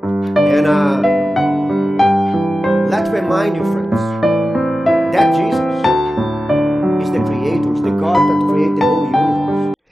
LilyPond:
<<
  \new Staff \with { instrumentName = "Upright piano" } { \time 3/4 \key g \major \tempo 4 = 92 r8 d''4 e''8 fis''4 | g''4 c''4. r8 | r8 d''4 e''8 g''4 | a''4 d''4. r8 |
r8 b''4 a''8 g''4 | }
  \new Staff \with { instrumentName = "Upright piano" } { \clef bass \time 3/4 \key g \major g,8 d8 g8 b8 d8 g8 | g,8 e8 g8 e'8 e8 g8 | a,8 e8 c'8 e'8 e8 c'8 | d,8 a,8 d8 fis8 a,8 d8 |
g,8 d8 g8 b8 d8 g8 | }
>>